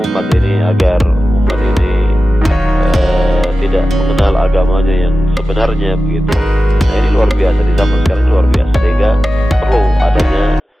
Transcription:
0.00 10.60 F#3 medium
0.00 1.43 G#3 medium
0.00 2.42 G#3 medium
0.00 2.46 G#3 medium
0.00 2.41 B3 medium
0.00 1.44 D#4 medium
0.00 2.93 D#4 medium
0.00 1.45 F#4 medium
0.00 2.58 F#4 medium
0.00 1.46 A#4 medium
0.00 1.47 B4 medium
0.00 2.57 B4 medium
0.32 0.78 G#2 loud
0.32 kick medium
0.80 1.73 G#1 medium
0.80 kick medium
1.00 kick medium
1.47 2.44 G#3 medium
1.47 2.42 D#4 soft
1.47 2.46 F#4 soft
1.47 2.46 A#4 soft
1.47 cross-stick loud
1.52 2.47 B4 medium
1.77 2.43 G#1 loud
1.77 kick medium
2.41 6.26 D#3 medium
2.41 6.28 D#4 medium
2.45 6.29 D#3 medium
2.45 6.33 D#3 medium
2.45 4.37 C#4 medium
2.45 6.29 F4 medium
2.45 6.30 F#4 medium
2.45 kick loud
2.51 6.31 C#5 medium
2.94 4.15 D#1 medium
2.94 3.89 C#4 medium
2.94 6.45 F#4 medium
2.94 6.44 A#4 medium
2.94 kick medium
3.44 cross-stick loud
3.91 6.44 C#4 medium
4.19 6.28 D#1 loud
4.19 kick medium
4.39 6.30 D#4 medium
5.37 cross-stick loud
6.28 6.79 G#1 loud
6.28 10.14 G#3 medium
6.28 10.16 G#3 medium
6.28 10.16 B3 medium
6.28 10.15 D#4 medium
6.28 kick loud
6.33 10.20 G#3 medium
6.33 10.16 F#4 medium
6.33 10.17 A#4 medium
6.38 10.19 B4 medium
6.81 8.02 G#1 loud
6.81 7.77 D#4 medium
6.81 10.32 F#4 medium
6.81 10.32 B4 medium
6.81 kick medium
7.31 cross-stick loud
7.78 10.60 D#4 medium
8.06 8.52 B1 loud
8.06 kick medium
8.54 9.47 G#1 medium
8.54 kick medium
8.74 9.20 C#5 medium
8.74 kick medium
9.24 9.50 C#5 medium
9.24 9.49 D#5 medium
9.24 cross-stick loud
9.51 10.17 G#1 loud
9.51 9.97 D#5 medium
9.51 9.70 F#5 medium
9.51 kick medium
9.72 10.17 G#5 medium
10.00 10.45 F#5 medium
10.15 10.60 D#3 medium
10.15 10.60 D#4 medium
10.20 10.60 D#3 medium
10.20 10.60 C#4 medium
10.20 10.60 F4 medium
10.20 10.60 F#4 medium
10.20 kick loud
10.25 10.60 C#5 medium

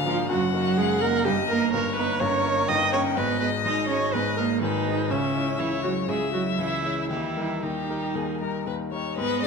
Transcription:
0.00 0.33 G#1 medium
0.00 0.33 G#2 medium
0.00 0.06 A#3 soft
0.00 0.07 D4 medium
0.00 0.07 A#4 medium
0.00 0.29 F5 medium
0.06 0.30 F3 medium
0.06 0.28 A#3 medium
0.06 0.28 D4 soft
0.06 0.29 F4 medium
0.06 0.28 A#4 medium
0.29 0.53 F#1 medium
0.29 0.53 F#2 medium
0.29 0.54 F#3 medium
0.29 0.53 F#4 medium
0.29 1.24 F#5 medium
0.53 0.80 F#3 medium
0.53 0.75 A#3 soft
0.53 0.75 D#4 soft
0.53 0.79 F#4 medium
0.53 0.76 A#4 soft
0.77 1.01 F#1 medium
0.77 1.01 F#2 medium
0.77 1.02 G#3 medium
0.77 1.03 G#4 medium
1.01 1.24 A#3 soft
1.01 1.26 A#3 medium
1.01 1.24 D#4 soft
1.01 1.26 A#4 loud
1.01 1.24 A#4 medium
1.25 1.49 G1 medium
1.25 1.49 G2 medium
1.25 1.34 G3 medium
1.25 1.48 G4 medium
1.25 1.72 D#5 medium
1.49 1.71 A#3 soft
1.49 1.73 A#3 medium
1.49 1.71 D#4 soft
1.49 1.72 A#4 medium
1.73 1.97 G1 medium
1.73 1.97 G2 medium
1.73 1.83 A#3 medium
1.73 1.96 A#4 medium
1.73 2.23 C#5 medium
1.96 2.19 A#3 soft
1.96 2.06 B3 medium
1.96 2.19 D#4 soft
1.96 2.19 A#4 medium
1.96 2.22 B4 medium
2.20 2.44 G1 medium
2.20 2.44 G2 medium
2.20 2.68 C#4 medium
2.20 2.69 A#4 medium
2.20 2.70 C#5 medium
2.44 2.66 A#3 soft
2.44 2.67 D#4 soft
2.44 2.67 A#4 soft
2.69 2.92 G1 medium
2.69 2.92 G2 medium
2.69 2.77 D#4 medium
2.69 2.92 D#5 loud
2.69 3.18 G5 medium
2.92 3.15 A#3 soft
2.92 3.18 C#4 medium
2.92 3.15 D#4 soft
2.92 3.15 A#4 medium
2.92 3.00 C#5 medium
3.17 3.41 G#1 medium
3.17 3.41 G#2 medium
3.17 3.40 B3 medium
3.17 3.40 B4 medium
3.17 4.13 D#5 medium
3.40 3.63 G#3 soft
3.40 3.48 B3 medium
3.40 3.64 D#4 soft
3.40 3.48 B4 medium
3.40 3.64 D#5 medium
3.65 3.89 G#1 medium
3.65 3.89 G#2 medium
3.65 3.88 D#4 medium
3.65 3.89 D#5 medium
3.88 4.12 G#3 soft
3.88 3.96 C#4 medium
3.88 4.12 D#4 medium
3.88 4.15 C#5 medium
3.88 4.12 D#5 medium
4.13 4.38 G#1 medium
4.13 4.38 G#2 medium
4.13 4.22 B3 medium
4.13 4.37 B4 medium
4.13 4.62 D#5 medium
4.37 4.61 G#3 soft
4.37 4.63 A#3 medium
4.37 4.61 D#4 soft
4.37 4.45 A#4 medium
4.37 4.61 D#5 soft
4.62 4.86 G#1 medium
4.62 4.86 G#2 medium
4.62 5.10 D#3 medium
4.62 5.12 D#4 medium
4.62 5.12 B4 medium
4.87 5.09 G#3 soft
4.87 5.09 D#4 soft
4.87 5.09 D#5 soft
5.10 5.34 C#2 medium
5.10 5.34 C#3 soft
5.10 5.59 C#3 medium
5.10 5.60 C#4 medium
5.10 5.61 E5 medium
5.35 5.57 G#3 soft
5.35 5.57 E4 soft
5.35 5.58 C#5 soft
5.59 5.83 C#2 soft
5.59 5.83 C#3 soft
5.59 5.67 E3 medium
5.59 5.83 E4 medium
5.59 6.10 C#5 medium
5.83 6.08 F#3 medium
5.83 6.06 G#3 soft
5.83 6.06 E4 soft
5.83 5.91 F#4 medium
5.83 6.06 C#5 soft
6.08 6.32 C#2 soft
6.08 6.33 C#3 medium
6.08 6.17 G#3 medium
6.08 6.32 G#4 medium
6.08 7.10 E5 medium
6.33 6.60 F#3 medium
6.33 6.56 G#3 soft
6.33 6.57 E4 soft
6.33 6.41 F#4 medium
6.33 6.57 C#5 soft
6.58 6.84 C#2 soft
6.58 6.84 C#3 soft
6.58 7.10 E3 medium
6.58 7.09 E4 medium
6.85 7.08 G#3 soft
6.85 7.09 E4 soft
6.85 7.09 C#5 soft
7.10 7.36 D#2 soft
7.10 7.36 D#3 soft
7.10 7.65 E3 medium
7.10 7.65 E4 medium
7.10 7.57 G4 soft
7.36 7.60 G3 soft
7.36 7.61 D#4 soft
7.36 7.61 A#4 soft
7.63 7.89 D#2 soft
7.63 7.89 D#3 soft
7.63 8.67 D#3 soft
7.63 8.67 D#4 medium
7.63 8.16 G4 medium
7.89 8.13 G3 soft
7.89 8.13 D#4 soft
7.89 8.13 A#4 soft
8.15 8.40 D#2 soft
8.15 8.40 D#3 soft
8.15 8.40 G#4 medium
8.41 8.64 G3 soft
8.41 8.64 D#4 soft
8.41 8.66 A#4 medium
8.41 8.65 A#4 soft
8.67 8.92 D#2 soft
8.67 8.92 D#3 soft
8.67 8.75 B4 medium
8.92 9.15 G3 soft
8.92 9.15 D#4 soft
8.92 9.16 A#4 soft
8.92 9.17 C#5 medium
9.17 9.47 G#2 medium
9.17 9.45 B3 medium
9.17 9.41 B4 medium
9.17 9.47 D#5 medium
9.42 9.47 G#3 medium
9.42 9.47 D#4 medium
9.42 9.47 D#5 medium

